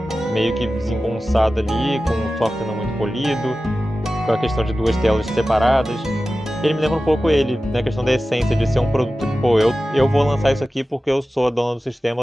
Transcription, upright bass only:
Already playing: D#2
0.48 C#2
1.27 C#2
2.05 D#2
2.84 A#1
3.65 G#1
4.46 B1
4.85 C#2
5.25 C#2
6.04 G#1
6.85 C#2
7.63 G#1
8.40 G#1
9.20 G#1
9.99 G#1

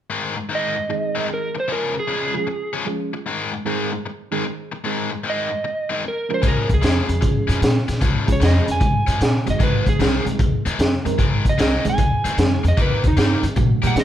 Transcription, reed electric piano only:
0.88 D#3 G#3 C4 D#4 G#4
2.33 F3 G#3 C#4 F4 G#4
2.85 F3 G#3 C#4 F4 G#4
3.65 D#3 G#3 C4 D#4 G#4
4.31 D#3 G#3 C4 D#4 G#4
4.84 D#3 G#3 C4 D#4 G#4
6.29 F3 G#3 C#4 F4 A#4
7.21 F3 G#3 C#4 F4 G#4
8.27 F3 G#3 C#4 F4 G#4
9.45 D#3 G#3 C4 D#4 F#4
9.99 D#3 G#3 C4 D#4 G#4
11.04 D#3 G#3 C4 D#4 A#4
11.84 D#3 G#3 C4 D#4 G#4
12.37 D#3 G#3 C4 D#4 G#4
13.56 D3 F#3 A3 D4 F#4
13.83 D#3 G3 A#3 D#4 G4

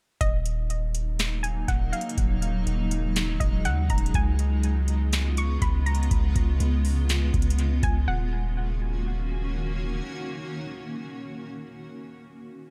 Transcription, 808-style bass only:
0.21 D#1
1.68 D#1
2.18 D#1
2.67 D#1
3.40 D#1
3.65 D#2
3.90 D#1
4.14 C#2
5.62 C#2
6.11 C#2
6.36 C#2
6.60 C#2
7.34 C#2
7.83 C#2
8.08 D#1

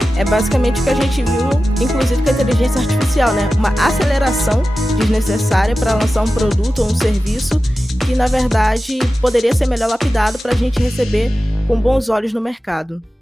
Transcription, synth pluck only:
0.01 B3
0.14 D#4
0.26 E4
0.39 G#3
0.51 G#3
0.64 G#3
0.76 E4
0.89 D#4
1.01 F#3
1.14 G#4
1.26 E4
1.39 G#4
1.51 G#3
1.64 G#3
1.76 E4
1.89 G#4
2.01 B3
2.14 D#4
2.26 E4
2.39 G#3
2.64 G#3
2.76 D#4
2.89 D#4
3.01 F#3
3.14 G#4
3.26 D#4
3.39 G#4
3.51 G#3
3.64 G#3
3.76 D#4
3.89 G#4
4.02 B3
4.14 D#4
4.27 D#4
4.39 G#3
4.64 G#3
4.77 D#4
4.89 D#4
5.02 F#3
5.14 G#4
5.27 D#4
5.39 G#4
5.51 G#3
5.64 G#3
5.76 D#4
5.89 G#4
6.01 B3
6.14 D#4
6.26 D#4
6.39 G#3

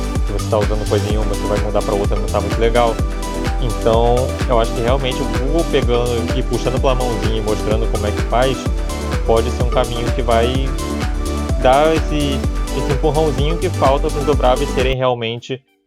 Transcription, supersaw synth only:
Already playing: B3 D4 G4 A4 D5
0.15 B3 D4 G4 A4
0.63 B3 D4 G4 A4 G5
0.74 B3 D4 G4 A4 G5
1.10 D4 E4 D5
1.33 B3 D4 E4 G4 B4
1.69 B3 D4 E4 G4 D5
2.04 B3 D4 E4 G4 D5
2.40 B3 D4 E4 G4 D5
2.87 B3 D4 E4 G4 E5
2.99 B3
3.22 B3 D4 E4 G4 B4
3.58 B3 D4 E4 G4 D5
4.29 B3 D4 E4 G4 D5
4.76 B3 D4 E4 G4 E5
4.88 B3 D4 E4 G4 D5
5.11 B3 D4 E4 G4 B4
5.47 B3 D4 E4 G4 D5
5.82 B3
6.18 B3 D4 E4 G4 D5
6.65 B3 D4 E4 G4 E5
6.77 B3 D4 G4 D5
7.00 B3 D4 E4 G4 B4
7.36 B3 D4 E4 G4 D5
7.71 B3 D4 E4 D5
8.07 B3 D4 E4 G4 D5
8.54 B3 D4 E4 G4 E5
8.66 A3 D4 E4 F#4 D5
8.89 A3 D4 E4 F#4 C5
9.25 A3 D4 E4 F#4 D5
9.60 A3 D4 E4 F#4 D5
9.96 A3 D4 E4 F#4 D5
10.43 A3 D4 E4 F#4 E5
10.55 A3
10.78 A3 D4 E4 F#4 C5
11.14 A3 D4 E4 F#4 D5
11.49 A3 D4 E4 F#4 D5
11.85 A3 D4 E4 F#4 D5
12.32 A3 D4 E4 F#4 E5
12.44 B3 A4
12.67 B3 D4 G4 A4 B4
13.03 B3 D4 G4 A4 D5
13.38 B3 G4 A4
13.74 B3 D4 G4 A4 D5
14.21 B3 D4 G4 A4 E5
14.33 B3 D4 G4 A4 D5
14.56 B3 D4 G4 A4 B4

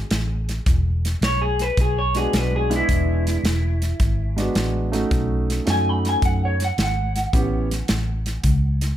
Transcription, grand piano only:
2.15 G#3 B3 D4 F#4
2.69 G#3 B3 D4 E4
4.36 G#3 B3 D4 F#4
4.92 A3 C#4 D#4 F#4
5.65 A3 C#4 D#4 F#4
7.33 B3 C#4 E4 G4

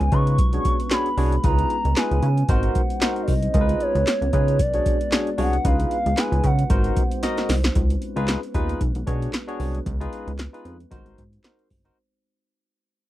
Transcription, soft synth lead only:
Already playing: G#5
0.13 C#6
0.92 B5
1.45 A#5
1.97 G#5
2.50 F#5
3.22 D5
3.29 D#5
3.82 C#5
4.34 C#5
4.61 D5
5.40 F#5
5.66 F5
6.19 G#5
6.46 F#5

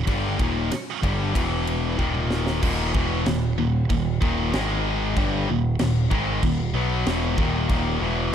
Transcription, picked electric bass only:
0.07 G1
0.40 D#1
1.03 G1
1.35 E1
1.99 D#1
2.63 D#1
2.95 E1
3.26 D#1
3.58 D#1
3.91 D#1
4.22 D#1
4.54 G#1
5.17 G1
5.49 D#1
5.82 D#1
6.11 G#1
6.43 D#1
6.74 B1
7.06 E1
7.39 D#1
7.70 D#1
8.00 E1
8.32 D#1

